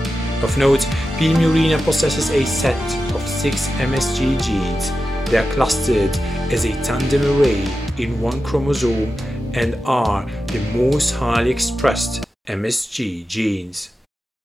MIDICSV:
0, 0, Header, 1, 6, 480
1, 0, Start_track
1, 0, Tempo, 869565
1, 507, Time_signature, 4, 2, 24, 8
1, 6757, End_track
2, 0, Start_track
2, 0, Title_t, "String machine"
2, 0, Program_c, 0, 50
2, 0, Note_on_c, 0, 69, 74
2, 0, Note_on_c, 0, 77, 67
2, 0, Note_on_c, 0, 81, 71
2, 0, Note_on_c, 0, 86, 88
2, 483, Note_off_c, 0, 81, 0
2, 507, Note_on_c, 0, 79, 70
2, 2404, Note_off_c, 0, 69, 0
2, 2404, Note_off_c, 0, 77, 0
2, 2408, Note_off_c, 0, 79, 0
2, 2427, Note_on_c, 0, 79, 69
2, 2428, Note_on_c, 0, 69, 79
2, 2428, Note_on_c, 0, 74, 69
2, 4324, Note_off_c, 0, 86, 0
2, 4328, Note_off_c, 0, 74, 0
2, 4328, Note_off_c, 0, 79, 0
2, 4329, Note_off_c, 0, 69, 0
2, 4349, Note_on_c, 0, 72, 73
2, 4350, Note_on_c, 0, 74, 61
2, 4351, Note_on_c, 0, 79, 68
2, 4352, Note_on_c, 0, 86, 74
2, 6249, Note_off_c, 0, 72, 0
2, 6249, Note_off_c, 0, 74, 0
2, 6250, Note_off_c, 0, 79, 0
2, 6268, Note_on_c, 0, 81, 70
2, 6270, Note_on_c, 0, 77, 72
2, 6271, Note_on_c, 0, 58, 67
2, 6757, Note_off_c, 0, 58, 0
2, 6757, Note_off_c, 0, 77, 0
2, 6757, Note_off_c, 0, 81, 0
2, 6757, Note_off_c, 0, 86, 0
2, 6757, End_track
3, 0, Start_track
3, 0, Title_t, "Felt piano"
3, 0, Program_c, 1, 0
3, 743, Note_on_c, 1, 60, 84
3, 985, Note_on_c, 1, 62, 77
3, 992, Note_off_c, 1, 60, 0
3, 1209, Note_off_c, 1, 62, 0
3, 1218, Note_on_c, 1, 63, 90
3, 1464, Note_on_c, 1, 65, 94
3, 1470, Note_off_c, 1, 63, 0
3, 1492, Note_on_c, 1, 67, 84
3, 1505, Note_off_c, 1, 65, 0
3, 1538, Note_off_c, 1, 67, 0
3, 1544, Note_on_c, 1, 65, 107
3, 1712, Note_off_c, 1, 65, 0
3, 1716, Note_on_c, 1, 62, 94
3, 2192, Note_on_c, 1, 65, 88
3, 2206, Note_off_c, 1, 62, 0
3, 2430, Note_on_c, 1, 67, 104
3, 2437, Note_off_c, 1, 65, 0
3, 2914, Note_on_c, 1, 69, 95
3, 2923, Note_off_c, 1, 67, 0
3, 3609, Note_off_c, 1, 69, 0
3, 4600, Note_on_c, 1, 69, 74
3, 5312, Note_on_c, 1, 70, 78
3, 5335, Note_off_c, 1, 69, 0
3, 6259, Note_off_c, 1, 70, 0
3, 6267, Note_on_c, 1, 70, 86
3, 6757, Note_off_c, 1, 70, 0
3, 6757, End_track
4, 0, Start_track
4, 0, Title_t, "Clean electric guitar"
4, 0, Program_c, 2, 27
4, 0, Note_on_c, 2, 46, 72
4, 0, Note_on_c, 2, 62, 62
4, 0, Note_on_c, 2, 69, 68
4, 22, Note_on_c, 2, 58, 67
4, 143, Note_off_c, 2, 62, 0
4, 146, Note_on_c, 2, 62, 63
4, 262, Note_off_c, 2, 58, 0
4, 264, Note_on_c, 2, 58, 68
4, 384, Note_off_c, 2, 62, 0
4, 387, Note_on_c, 2, 62, 66
4, 501, Note_off_c, 2, 46, 0
4, 503, Note_off_c, 2, 69, 0
4, 503, Note_on_c, 2, 43, 80
4, 506, Note_on_c, 2, 67, 74
4, 621, Note_off_c, 2, 62, 0
4, 623, Note_on_c, 2, 62, 67
4, 741, Note_off_c, 2, 58, 0
4, 743, Note_on_c, 2, 58, 67
4, 858, Note_off_c, 2, 62, 0
4, 860, Note_on_c, 2, 62, 63
4, 975, Note_off_c, 2, 58, 0
4, 982, Note_on_c, 2, 58, 65
4, 1100, Note_off_c, 2, 62, 0
4, 1102, Note_on_c, 2, 62, 56
4, 1216, Note_off_c, 2, 58, 0
4, 1223, Note_on_c, 2, 58, 70
4, 1342, Note_off_c, 2, 62, 0
4, 1344, Note_on_c, 2, 62, 64
4, 1455, Note_off_c, 2, 43, 0
4, 1462, Note_on_c, 2, 43, 87
4, 1463, Note_off_c, 2, 67, 0
4, 1465, Note_on_c, 2, 67, 68
4, 1582, Note_off_c, 2, 62, 0
4, 1584, Note_on_c, 2, 62, 72
4, 1698, Note_off_c, 2, 58, 0
4, 1705, Note_on_c, 2, 58, 69
4, 1824, Note_off_c, 2, 62, 0
4, 1827, Note_on_c, 2, 62, 61
4, 1940, Note_off_c, 2, 58, 0
4, 1947, Note_on_c, 2, 58, 63
4, 2066, Note_off_c, 2, 62, 0
4, 2068, Note_on_c, 2, 62, 62
4, 2179, Note_off_c, 2, 58, 0
4, 2186, Note_on_c, 2, 58, 70
4, 2305, Note_off_c, 2, 62, 0
4, 2307, Note_on_c, 2, 62, 63
4, 2424, Note_on_c, 2, 53, 77
4, 2426, Note_off_c, 2, 67, 0
4, 2428, Note_on_c, 2, 67, 58
4, 2473, Note_off_c, 2, 43, 0
4, 2474, Note_off_c, 2, 58, 0
4, 2544, Note_off_c, 2, 62, 0
4, 2546, Note_on_c, 2, 62, 66
4, 2667, Note_on_c, 2, 63, 64
4, 2785, Note_off_c, 2, 62, 0
4, 2787, Note_on_c, 2, 62, 63
4, 2906, Note_off_c, 2, 63, 0
4, 2908, Note_on_c, 2, 63, 70
4, 3029, Note_off_c, 2, 62, 0
4, 3031, Note_on_c, 2, 62, 56
4, 3146, Note_off_c, 2, 63, 0
4, 3148, Note_on_c, 2, 63, 66
4, 3268, Note_off_c, 2, 62, 0
4, 3271, Note_on_c, 2, 62, 57
4, 3383, Note_off_c, 2, 53, 0
4, 3390, Note_on_c, 2, 53, 71
4, 3391, Note_off_c, 2, 67, 0
4, 3393, Note_on_c, 2, 67, 67
4, 3508, Note_off_c, 2, 62, 0
4, 3510, Note_on_c, 2, 62, 65
4, 3624, Note_off_c, 2, 63, 0
4, 3626, Note_on_c, 2, 63, 63
4, 3749, Note_off_c, 2, 62, 0
4, 3751, Note_on_c, 2, 62, 65
4, 3868, Note_off_c, 2, 63, 0
4, 3870, Note_on_c, 2, 63, 69
4, 3990, Note_off_c, 2, 62, 0
4, 3993, Note_on_c, 2, 62, 59
4, 4108, Note_off_c, 2, 63, 0
4, 4110, Note_on_c, 2, 63, 64
4, 4226, Note_off_c, 2, 62, 0
4, 4228, Note_on_c, 2, 62, 60
4, 4347, Note_on_c, 2, 48, 61
4, 4397, Note_off_c, 2, 53, 0
4, 4587, Note_off_c, 2, 63, 0
4, 4589, Note_on_c, 2, 58, 48
4, 4826, Note_off_c, 2, 62, 0
4, 4828, Note_on_c, 2, 62, 57
4, 5067, Note_off_c, 2, 58, 0
4, 5069, Note_on_c, 2, 58, 50
4, 5308, Note_off_c, 2, 62, 0
4, 5310, Note_on_c, 2, 62, 49
4, 5325, Note_off_c, 2, 67, 0
4, 5546, Note_off_c, 2, 58, 0
4, 5548, Note_on_c, 2, 58, 51
4, 5785, Note_off_c, 2, 62, 0
4, 5787, Note_on_c, 2, 62, 56
4, 6024, Note_on_c, 2, 67, 61
4, 6265, Note_off_c, 2, 58, 0
4, 6265, Note_on_c, 2, 58, 72
4, 6267, Note_off_c, 2, 48, 0
4, 6314, Note_off_c, 2, 67, 0
4, 6503, Note_off_c, 2, 62, 0
4, 6503, Note_on_c, 2, 62, 53
4, 6757, Note_off_c, 2, 58, 0
4, 6757, Note_off_c, 2, 62, 0
4, 6757, End_track
5, 0, Start_track
5, 0, Title_t, "Analog synth bass"
5, 0, Program_c, 3, 38
5, 0, Note_on_c, 3, 34, 91
5, 246, Note_off_c, 3, 34, 0
5, 271, Note_on_c, 3, 29, 103
5, 497, Note_off_c, 3, 29, 0
5, 510, Note_on_c, 3, 31, 117
5, 1206, Note_off_c, 3, 31, 0
5, 1230, Note_on_c, 3, 29, 85
5, 1708, Note_on_c, 3, 31, 87
5, 1717, Note_off_c, 3, 29, 0
5, 2166, Note_off_c, 3, 31, 0
5, 2192, Note_on_c, 3, 31, 91
5, 2418, Note_off_c, 3, 31, 0
5, 2429, Note_on_c, 3, 29, 108
5, 3126, Note_off_c, 3, 29, 0
5, 3153, Note_on_c, 3, 29, 94
5, 3608, Note_off_c, 3, 29, 0
5, 3629, Note_on_c, 3, 29, 109
5, 4086, Note_off_c, 3, 29, 0
5, 4112, Note_on_c, 3, 34, 94
5, 4337, Note_off_c, 3, 34, 0
5, 4351, Note_on_c, 3, 36, 96
5, 5047, Note_off_c, 3, 36, 0
5, 5073, Note_on_c, 3, 31, 89
5, 5412, Note_off_c, 3, 31, 0
5, 5551, Note_on_c, 3, 34, 85
5, 6247, Note_off_c, 3, 34, 0
5, 6270, Note_on_c, 3, 34, 101
5, 6757, Note_off_c, 3, 34, 0
5, 6757, End_track
6, 0, Start_track
6, 0, Title_t, "Drums"
6, 27, Note_on_c, 9, 51, 67
6, 29, Note_on_c, 9, 38, 106
6, 31, Note_on_c, 9, 54, 64
6, 82, Note_off_c, 9, 51, 0
6, 85, Note_off_c, 9, 38, 0
6, 86, Note_off_c, 9, 54, 0
6, 269, Note_on_c, 9, 36, 92
6, 272, Note_on_c, 9, 51, 51
6, 324, Note_off_c, 9, 36, 0
6, 327, Note_off_c, 9, 51, 0
6, 507, Note_on_c, 9, 36, 110
6, 508, Note_on_c, 9, 51, 53
6, 563, Note_off_c, 9, 36, 0
6, 563, Note_off_c, 9, 51, 0
6, 748, Note_on_c, 9, 51, 43
6, 804, Note_off_c, 9, 51, 0
6, 987, Note_on_c, 9, 54, 58
6, 990, Note_on_c, 9, 38, 106
6, 991, Note_on_c, 9, 51, 50
6, 1043, Note_off_c, 9, 54, 0
6, 1045, Note_off_c, 9, 38, 0
6, 1046, Note_off_c, 9, 51, 0
6, 1227, Note_on_c, 9, 51, 56
6, 1283, Note_off_c, 9, 51, 0
6, 1470, Note_on_c, 9, 36, 96
6, 1471, Note_on_c, 9, 51, 60
6, 1525, Note_off_c, 9, 36, 0
6, 1526, Note_off_c, 9, 51, 0
6, 1708, Note_on_c, 9, 36, 88
6, 1709, Note_on_c, 9, 51, 45
6, 1763, Note_off_c, 9, 36, 0
6, 1764, Note_off_c, 9, 51, 0
6, 1945, Note_on_c, 9, 51, 63
6, 1948, Note_on_c, 9, 38, 101
6, 1949, Note_on_c, 9, 54, 72
6, 2000, Note_off_c, 9, 51, 0
6, 2003, Note_off_c, 9, 38, 0
6, 2004, Note_off_c, 9, 54, 0
6, 2189, Note_on_c, 9, 51, 51
6, 2245, Note_off_c, 9, 51, 0
6, 2426, Note_on_c, 9, 51, 60
6, 2428, Note_on_c, 9, 36, 105
6, 2481, Note_off_c, 9, 51, 0
6, 2483, Note_off_c, 9, 36, 0
6, 2667, Note_on_c, 9, 51, 38
6, 2722, Note_off_c, 9, 51, 0
6, 2905, Note_on_c, 9, 54, 62
6, 2907, Note_on_c, 9, 38, 118
6, 2908, Note_on_c, 9, 51, 49
6, 2960, Note_off_c, 9, 54, 0
6, 2962, Note_off_c, 9, 38, 0
6, 2963, Note_off_c, 9, 51, 0
6, 3144, Note_on_c, 9, 51, 51
6, 3199, Note_off_c, 9, 51, 0
6, 3388, Note_on_c, 9, 51, 65
6, 3390, Note_on_c, 9, 36, 88
6, 3443, Note_off_c, 9, 51, 0
6, 3445, Note_off_c, 9, 36, 0
6, 3627, Note_on_c, 9, 51, 41
6, 3628, Note_on_c, 9, 36, 80
6, 3682, Note_off_c, 9, 51, 0
6, 3683, Note_off_c, 9, 36, 0
6, 3865, Note_on_c, 9, 51, 66
6, 3867, Note_on_c, 9, 38, 60
6, 3920, Note_off_c, 9, 51, 0
6, 3922, Note_off_c, 9, 38, 0
6, 3990, Note_on_c, 9, 38, 71
6, 4045, Note_off_c, 9, 38, 0
6, 4108, Note_on_c, 9, 38, 97
6, 4109, Note_on_c, 9, 51, 49
6, 4164, Note_off_c, 9, 38, 0
6, 4164, Note_off_c, 9, 51, 0
6, 4229, Note_on_c, 9, 38, 91
6, 4284, Note_off_c, 9, 38, 0
6, 4350, Note_on_c, 9, 36, 84
6, 4352, Note_on_c, 9, 42, 53
6, 4405, Note_off_c, 9, 36, 0
6, 4407, Note_off_c, 9, 42, 0
6, 4590, Note_on_c, 9, 42, 43
6, 4645, Note_off_c, 9, 42, 0
6, 4832, Note_on_c, 9, 38, 94
6, 4833, Note_on_c, 9, 42, 52
6, 4887, Note_off_c, 9, 38, 0
6, 4888, Note_off_c, 9, 42, 0
6, 5071, Note_on_c, 9, 42, 51
6, 5126, Note_off_c, 9, 42, 0
6, 5311, Note_on_c, 9, 36, 80
6, 5312, Note_on_c, 9, 42, 65
6, 5367, Note_off_c, 9, 36, 0
6, 5367, Note_off_c, 9, 42, 0
6, 5549, Note_on_c, 9, 36, 74
6, 5551, Note_on_c, 9, 42, 43
6, 5605, Note_off_c, 9, 36, 0
6, 5607, Note_off_c, 9, 42, 0
6, 5787, Note_on_c, 9, 42, 67
6, 5790, Note_on_c, 9, 38, 85
6, 5842, Note_off_c, 9, 42, 0
6, 5845, Note_off_c, 9, 38, 0
6, 6030, Note_on_c, 9, 42, 51
6, 6085, Note_off_c, 9, 42, 0
6, 6267, Note_on_c, 9, 42, 55
6, 6268, Note_on_c, 9, 36, 86
6, 6322, Note_off_c, 9, 42, 0
6, 6323, Note_off_c, 9, 36, 0
6, 6507, Note_on_c, 9, 42, 37
6, 6562, Note_off_c, 9, 42, 0
6, 6757, End_track
0, 0, End_of_file